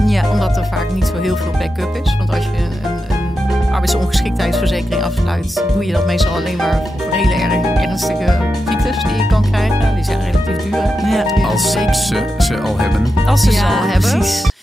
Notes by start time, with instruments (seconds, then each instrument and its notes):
Already playing: upright bass G#1, steel pan G5
0.23 ukulele D#4 G#4 C5, steel pan F5, cross-stick, closed hi-hat
0.32 steel pan F5
0.37 ukulele D#4 G#4 C5, steel pan F5, closed hi-hat
0.47 steel pan F5, kick, closed hi-hat
0.55 steel pan F5
0.62 steel pan F5, cross-stick
0.76 ukulele D#4 G#4 C5, steel pan D#5, closed hi-hat
0.89 closed hi-hat
1.02 upright bass D#2, ukulele D#4 G#4 C5, steel pan D#5, kick, cross-stick, closed hi-hat
1.10 steel pan D#5
1.19 steel pan D#5
1.25 upright bass D#2, steel pan D#5, closed hi-hat
1.33 steel pan D#5
1.41 ukulele D#4 G#4 C5, steel pan D#5, cross-stick, closed hi-hat
1.54 steel pan G5, kick, closed hi-hat
1.80 ukulele D#4 G#4 C5, closed hi-hat
1.94 closed hi-hat
2.06 upright bass G#1, steel pan G#5, kick, closed hi-hat
2.32 ukulele F4 G#4 C5, steel pan G5, cross-stick, closed hi-hat
2.45 ukulele F4 G#4 C5, closed hi-hat
2.58 kick, closed hi-hat
2.72 cross-stick
2.84 ukulele F4 G#4 C5, steel pan F5, closed hi-hat
2.98 closed hi-hat
3.10 upright bass C2, ukulele F4 G#4 C5, steel pan G#5, kick, cross-stick, closed hi-hat
3.35 upright bass C2, steel pan G5, closed hi-hat
3.45 ukulele F4 G#4, steel pan G5
3.50 ukulele C5, steel pan G5, cross-stick, closed hi-hat
3.61 steel pan G5, kick, closed hi-hat
3.68 steel pan G5
3.75 steel pan G5
3.87 ukulele F4 G#4 C5, steel pan F5, cross-stick, closed hi-hat
4.02 closed hi-hat
4.14 upright bass A#1, steel pan G5, kick, closed hi-hat
4.40 ukulele F4 A#4 D5, steel pan F5, cross-stick, closed hi-hat
4.53 ukulele F4 A#4 D5, steel pan D#5, closed hi-hat
4.66 kick, closed hi-hat
4.79 cross-stick
4.91 ukulele F4 A#4 D5, steel pan D5, closed hi-hat
5.05 closed hi-hat
5.17 upright bass F2, ukulele F4 A#4 D5, kick, cross-stick, closed hi-hat
5.43 upright bass F2, closed hi-hat
5.56 ukulele F4 A#4 D5, cross-stick, closed hi-hat
5.69 upright bass G2, kick, closed hi-hat
5.94 upright bass F2, ukulele F4 A#4 D5, closed hi-hat
6.08 closed hi-hat
6.20 upright bass D#2, steel pan D#5, kick, crash
6.34 ukulele D#4 G4 A#4
6.46 cross-stick, closed hi-hat
6.60 ukulele D#4 G4 A#4, steel pan G5, closed hi-hat
6.72 kick, closed hi-hat
6.85 cross-stick
6.98 upright bass A#1, ukulele D#4 G4 A#4, closed hi-hat
7.11 steel pan A#5, closed hi-hat
7.20 steel pan A#5, closed hi-hat
7.24 upright bass A#1, steel pan A#5, kick
7.34 steel pan A#5, cross-stick
7.42 steel pan A#5
7.50 ukulele D#4 G4 A#4, steel pan A#5, closed hi-hat
7.63 ukulele D#4 G4 A#4, steel pan G#5, closed hi-hat
7.76 steel pan G5, kick, closed hi-hat
8.02 ukulele D#4 G4 A#4, closed hi-hat
8.15 closed hi-hat
8.28 upright bass D2, steel pan F5, kick, closed hi-hat
8.40 ukulele D4 F4 A#4
8.54 cross-stick, closed hi-hat
8.66 ukulele D4 F4 A#4, steel pan G#5, closed hi-hat
8.75 steel pan G#5
8.80 steel pan G#5, kick, closed hi-hat
8.90 steel pan G#5, cross-stick
8.97 steel pan G#5
9.04 upright bass G#1, ukulele D4 F4 A#4, steel pan G#5, closed hi-hat
9.18 steel pan A#5, closed hi-hat
9.30 upright bass G1, kick, closed hi-hat
9.44 cross-stick
9.56 ukulele D4 G4 A#4, closed hi-hat
9.69 ukulele D4 G4 A#4, steel pan G#5, closed hi-hat
9.82 steel pan G5, kick, closed hi-hat
10.08 ukulele D4 G4 A#4, closed hi-hat
10.21 closed hi-hat
10.33 upright bass D#2, steel pan D#5, kick, closed hi-hat
10.46 ukulele D#4 G4 A#4
10.59 cross-stick, closed hi-hat
10.72 ukulele D#4 G4 A#4, steel pan G5, closed hi-hat
10.80 steel pan G5
10.85 steel pan G5, kick, closed hi-hat
10.96 steel pan G5, cross-stick
11.04 steel pan G5
11.10 upright bass A#1, ukulele D#4 G4 A#4, steel pan G5, closed hi-hat
11.24 steel pan A#5, closed hi-hat
11.33 steel pan A#5
11.37 upright bass A#1, kick, closed hi-hat
11.41 steel pan A#5
11.48 steel pan A#5, cross-stick
11.56 steel pan A#5
11.62 ukulele D#4 G4 A#4, steel pan A#5, closed hi-hat
11.76 ukulele D#4 G4 A#4, steel pan G#5, closed hi-hat
11.88 steel pan G5, kick, closed hi-hat
12.14 ukulele D#4 G4 A#4, closed hi-hat
12.28 closed hi-hat
12.40 upright bass D2, steel pan F5, kick, closed hi-hat
12.53 ukulele D4 F4 A#4
12.66 cross-stick, closed hi-hat
12.79 ukulele D4 F4 A#4, steel pan G#5, closed hi-hat
12.91 kick, closed hi-hat
13.05 cross-stick
13.16 upright bass G#1, ukulele D4 F4 A#4, steel pan A#5, closed hi-hat
13.25 steel pan A#5
13.31 steel pan A#5, closed hi-hat
13.40 upright bass G1, steel pan A#5, kick, closed hi-hat
13.47 steel pan A#5
13.54 steel pan A#5, cross-stick
13.61 steel pan A#5
13.68 upright bass A#2, ukulele D4 G4 A#4, steel pan A#5, closed hi-hat
13.76 steel pan A#5
13.81 ukulele D4 G4 A#4, closed hi-hat
13.95 upright bass G2, kick, closed hi-hat
14.08 cross-stick
14.20 upright bass F2, ukulele D4 G4 A#4, closed hi-hat
14.34 closed hi-hat
14.45 upright bass D#2, steel pan D6, kick, closed hi-hat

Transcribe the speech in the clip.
Ja. Omdat er vaak niet zo heel veel backup is. Want als je een, een arbeidsongeschiktheidsverzekering afsluit, doe je dat meestal alleen maar voor, voor hele erg ernstige ziektes die je kan krijgen. Die zijn relatief duur. Hè, die, ja. die, Als ze, ze al hebben. Als ze ja, ze al hebben. Precies.